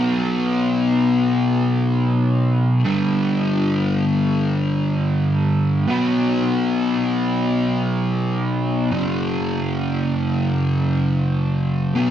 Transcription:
distorted electric guitar
Already playing: B2 F#3 B3
2.85 G2 D3 G3
5.88 B2 F#3 B3
8.91 F#2 C#3 F#3
11.95 B2 F#3 B3

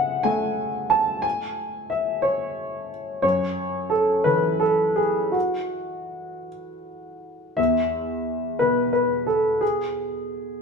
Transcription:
grand piano
Already playing: C#3 E5 F#5
0.23 A3 G#5
0.90 A5
1.22 G#5
1.90 E5
2.22 C#5
3.22 F#2 C#5
3.90 A4
4.24 E3 B4
4.60 A4
4.96 G#4
5.32 F#4
7.57 E2 E5
8.59 B2 B4
8.93 B4
9.27 A4
9.61 G#4

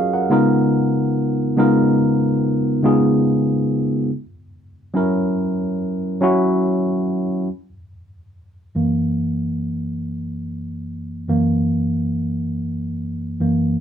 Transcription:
tine electric piano
Already playing: F#3 C#4 F4 F#4 G#4 A4 A#4 C#5 D#5 F5
0.14 A#4 F#5
0.30 C#3 G#3 B3 D#4 F4 A#4
1.57 C#3 G#3 B3 D#4 F4 A#4
2.83 C#3 G#3 B3 D#4 F4 G#4
4.94 F#3 C#4 E4 A#4
6.21 F#3 C#4 E4 F#4
8.75 F#2 E3 A#3
11.28 F#2 E3 A#3
13.40 F#2 E3 A#3

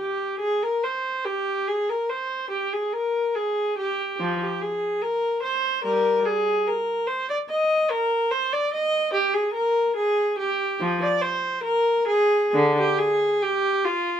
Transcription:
viola
Already playing: G4
0.39 G#4
0.62 A#4
0.83 C5
1.24 G4
1.68 G#4
1.89 A#4
2.10 C5
2.50 G4
2.73 G#4
2.92 A#4
3.35 G#4
3.78 G4
4.20 F3
4.42 G4
4.61 G#4
5.02 A#4
5.43 C5
5.83 G3 A#4
6.25 G#4
6.67 A#4
7.07 C5
7.30 D5
7.49 D#5
7.90 A#4
8.31 C5
8.52 D5
8.74 D#5
9.13 G4
9.34 G#4
9.54 A#4
9.96 G#4
10.38 G4
10.80 F3
11.02 D5
11.22 C5
11.63 A#4
12.07 G#4
12.54 D3
12.79 G4
12.98 G#4
13.42 G4
13.85 F4

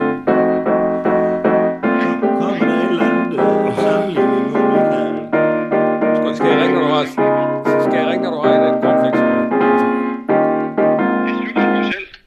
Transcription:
grand piano
0.27 F2 A3 C4 D#4 F#4
0.66 F2 A3 C4 D#4 F#4
1.05 F2 A3 C4 D#4 F#4
1.44 F2 A3 C4 D#4 F#4
1.83 A#2 A3 C4 D4 F4
2.21 A#2 A3 C4 D4 G4
2.60 A#2 A3 C4 D4 F4
3.00 A#2 A3 C4 D4 F4
3.38 F2 G#3 D#4 G4
3.77 F2 G#3 D#4 G4
4.16 A#2 G#3 C4 D4 F4 G4
4.54 A#2 G#3 C4 D4 F4 G4
4.74 D#3 A#3 D4 F4 G4
5.32 D#3 A#3 D4 F4 A#4
5.71 D#3 A#3 D4 F4 G4
6.01 D#3 A#3 D4 F4 A#4
6.39 D3 C4 F4 G#4
6.49 D3 C4 F4 A#4
7.17 C#3 B3 D#4 F4 G#4
7.65 C#3 B3 D#4 F4 A#4
7.85 C3 A#3 D4 D#4 G4
8.43 C3 A#3 D4 D#4 G4
8.82 C3 A#3 D4 D#4 G4
9.12 C3 A#3 D4 D#4 F4
9.51 A#2 C4 C#4 F4 G#4
9.60 A#2 C4 C#4 F4 G#4
10.29 D#3 A#3 C#4 F4 G4
10.77 D#3 A#3 C#4 F4 G4
10.98 G#2 A#3 C4 F4
11.56 G#2 A#3 C4 F4

